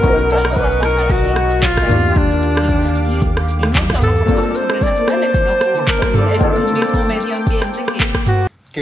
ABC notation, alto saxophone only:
X:1
M:4/4
L:1/8
Q:"Swing 16ths" 1/4=113
K:Bb
V:1 name="Alto saxophone"
B ^A =B A ^F2 =F2 | D4 z3 A- | A c d c3 B A | A4 z3 _G |]